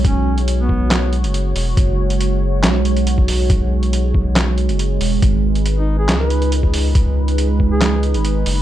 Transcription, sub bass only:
X:1
M:4/4
L:1/16
Q:1/4=139
K:G#phr
V:1 name="Sub bass" clef=bass
B,,,8- B,,,3 F,,,3 E,,,2 | F,,,8 B,,,8- | B,,,8- B,,,3 F,,,3 E,,,2 | G,,,8 C,,8- |
C,,8- C,,3 G,,,3 F,,,2 |]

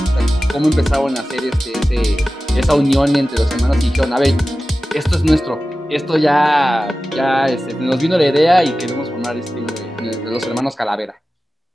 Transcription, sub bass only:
X:1
M:4/4
L:1/16
Q:"Swing 16ths" 1/4=136
K:Abdor
V:1 name="Sub bass" clef=bass
=B,,,3 B,,, z2 ^D,, ^F,,, z8 | A,,,3 A,,, z2 C,, G,,, z6 D,, z | D,,3 D,, z2 F,, C,, z4 z F,, F,, D,, | z16 |
z16 | z16 |]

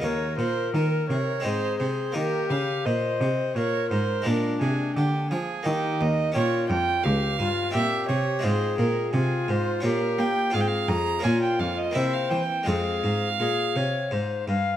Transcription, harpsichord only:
X:1
M:3/4
L:1/8
Q:1/4=85
K:Ebmix
V:1 name="Harpsichord"
[B,E]4 [A,CE]2 | [B,E]6 | [A,B,=D]4 [B,E]2 | [K:Fm] [DG]4 [CG]2 |
[A,CF]4 [DF]2 | [CF]2 [B,DF]2 [B,C=E]2 | [A,CF]6 |]
V:2 name="Harpsichord" clef=bass
E,, B,, E, C, A,, C, | E, D, B,, C, B,, A,, | B,, C, =D, F, E, E,, | [K:Fm] B,, F,, D,, G,, B,, C, |
A,, B,, C, A,, B,, B, | A,, F,, B,, F,, C, =E, | F,, A,, B,, C, A,, G,, |]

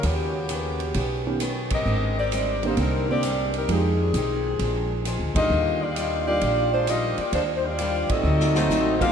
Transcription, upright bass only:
X:1
M:4/4
L:1/8
Q:"Swing" 1/4=132
K:Eb
V:1 name="Upright bass" clef=bass
E,,4 =B,,,4 | A,,,4 C,,4 | F,,2 _C,,2 B,,,2- (3B,,, D,, _F,, | E,,4 B,,,3 z |
E,,3 z D,,2 =A,,,2 |]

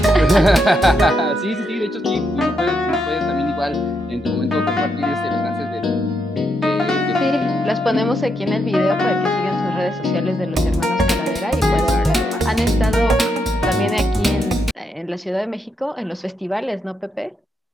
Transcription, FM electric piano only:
X:1
M:4/4
L:1/16
Q:"Swing 16ths" 1/4=114
K:G#phr
V:1 name="FM electric piano"
[G,B,DG]4- [G,B,DG] z [G,B,DF]2 [G,B,DF]6 z [G,B,DF] | [K:Ebm] [E,,G,B,DF]4 [E,,G,B,DF]4 [E,,G,B,DF]4 [E,,G,B,DF]4 | [A,,G,B,CE]4 [A,,G,B,CE]4 [A,,G,B,CE]4 [A,,G,B,CE]4 | [D,G,A,CE]4 [D,G,A,C=DE]4 [_D,G,A,C=DE]4 [_D,G,A,CE]4 |
[D,G,A,CE]4 [D,G,A,CE]4 [D,G,A,CE]4 [D,G,A,CE]4 | [G,B,DF]4 [G,B,D_F=F]4 [G,B,DF]4 [G,B,Df]4 | [G,B,CE]4 [G,B,CE]4 [G,B,CE]4 [G,B,CE]4 |]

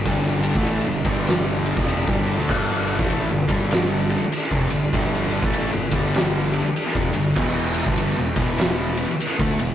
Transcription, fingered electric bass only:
X:1
M:4/4
L:1/16
Q:"Swing" 1/4=98
K:Gmix
V:1 name="Fingered electric bass" clef=bass
G,,,3 A,,,2 G,,, G,,,4- G,,, F,,,2 G,,,2 D,, | G,,,3 A,,,2 G,,, G,,,4- G,,, z2 F,,, G,,,2 | G,,,3 A,,,2 G,,, G,,,4- G,,, z2 F,,, G,,,2 | E,,,3 G,,,2 E,,, E,,,4- E,,, z2 D,, E,,,2 |]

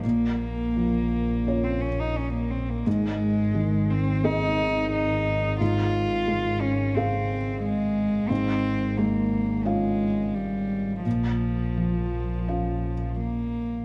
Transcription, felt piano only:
X:1
M:4/4
L:1/8
Q:1/4=87
K:Bbdor
V:1 name="Felt piano"
B,,2 F,2 [DFd]4 | A,,2 E,2 [CAe]4 | A,,2 A,2 [CAf]4 | A,,2 A,2 [DFf]4 |
B,,2 F,2 [DFf]4 |]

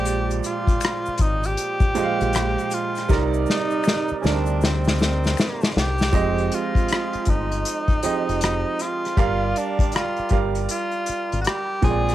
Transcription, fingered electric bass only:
X:1
M:4/4
L:1/16
Q:"Swing 16ths" 1/4=79
K:Fdor
V:1 name="Fingered electric bass" clef=bass
B,,,2 z4 A,,,2 z3 B,,,2 z3 | C,,2 z4 D,,6 z2 C,,2 | F,,,2 z4 G,,,2 z3 F,,,2 z3 | G,,,2 z4 G,,,2 z3 A,,, z2 B,,,2 |]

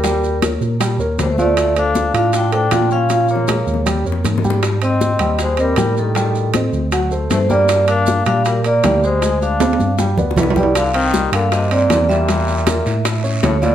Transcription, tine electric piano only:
X:1
M:4/4
L:1/8
Q:1/4=157
K:Gm
V:1 name="Tine electric piano" clef=bass
E,,3 B,,2 E,, D,,2- | D,,3 A,,3 B,,2- | B,,3 E,,2 F,, _A,,2- | _A,,3 E,,3 =A,,2- |
A,,3 D,,3 G,,2- | G,,3 B,,3 D,,2- | D,,3 G,,2 D,, C,,2- | C,,3 G,,3 =E,,2- |
=E,,3 A,,3 D,,2 |]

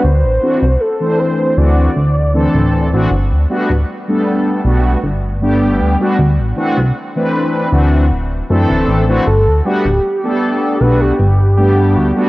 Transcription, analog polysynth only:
X:1
M:4/4
L:1/16
Q:1/4=78
K:G
V:1 name="Analog polysynth"
z2 [E,A,CDF] z2 [E,A,CDc]3 [E,A,CDF]2 z2 [E,A,CDA]3 [E,A,CDF] | z2 [G,A,B,DF] z2 [G,A,B,DA]3 [G,A,B,DF]2 z2 [G,A,B,DG]3 [G,A,B,DF] | z2 [E,A,CDF] z2 [E,A,CDB]3 [E,A,CDF]2 z2 [E,A,CDA]3 [E,A,CDF] | z2 [G,A,B,DF] z2 [G,A,B,DA]3 [G,A,B,DF]2 z2 [G,A,B,DG]3 [G,A,B,DF] |]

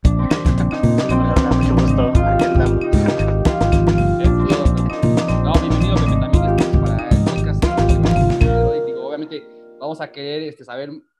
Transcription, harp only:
X:1
M:4/4
L:1/16
Q:"Swing 16ths" 1/4=115
K:Bbmix
V:1 name="Harp"
D C2 z D E2 D C2 D2 D2 E2 | F G2 G2 E2 G2 z F G2 F2 z | D C2 z D E2 D C2 D2 D2 E2 | F G2 G2 E2 G2 z F G2 F2 z |
B,2 z12 z2 |]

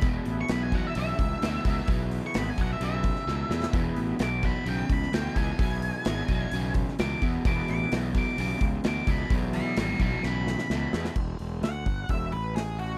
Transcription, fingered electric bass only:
X:1
M:4/4
L:1/8
Q:1/4=129
K:Emix
V:1 name="Fingered electric bass" clef=bass
E,,, A,,, B,,,2 B,,, C,, D,, C,, | B,,,2 G,,, B,,, B,,,2 C,, E,, | E,,, A,,, B,,,2 B,,, C,, D,, C,, | B,,,2 G,,, B,,, B,,,2 C,, E,, |
E,,, A,,, B,,,2 B,,, C,, D,, C,, | B,,,2 G,,, B,,, B,,,2 C,, E,, | E,,, E,,, D,, =G,,, E,,, A,,,3 |]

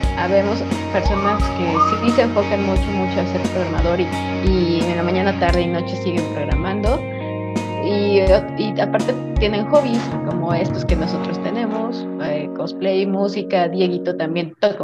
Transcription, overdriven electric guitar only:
X:1
M:4/4
L:1/8
Q:1/4=87
K:Gblyd
V:1 name="Overdriven electric guitar"
[G,DEB] [DEB] [G,DEB] [DEB] [G,DEB] [DEB] [G,DEB] [DEB] | [G,DEB] [DEB] [G,DEB] [DEB] [G,DEB] [DEB] [G,DEB] [DEB] | z8 | z8 |
z8 |]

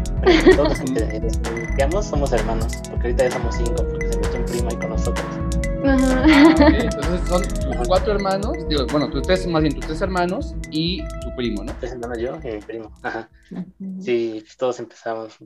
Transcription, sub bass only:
X:1
M:4/4
L:1/16
Q:1/4=129
K:Elyd
V:1 name="Sub bass" clef=bass
E,,, z E,,,3 E,,, z4 G,,, z3 G,,,2 | E,,, z E,,,3 E,,, z4 G,,, z3 G,,,2 | F,,, z F,,,3 F,,, z4 A,,, z3 A,,,2 | F,,, z F,,,3 F,,, z2 C,,2 A,,, z F,,,4 |
E,,, z E,,,3 E,,, z4 G,,, z3 G,,,2 | E,,, z E,,,3 E,,, z4 G,,, z3 G,,,2 | F,,, z F,,,3 F,,, z4 A,,, z3 A,,,2 | F,,, z F,,,3 F,,, z4 A,,,3 E,,, A,,, E,,, |]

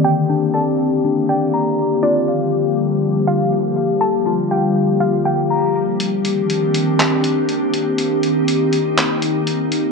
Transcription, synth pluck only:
X:1
M:4/4
L:1/8
Q:1/4=121
K:Cdor
V:1 name="Synth pluck"
g2 a3 g z2 | d4- d f3 | a2 g2 f g z2 | z8 |
z8 |]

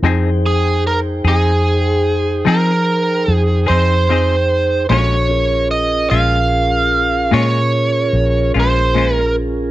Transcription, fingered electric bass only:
X:1
M:12/8
L:1/8
Q:3/8=49
K:Fm
V:1 name="Fingered electric bass" clef=bass
F,,3 F,,3 F,2 F,, F,,3 | B,,,3 B,,,3 B,,2 B,,, B,,,3 |]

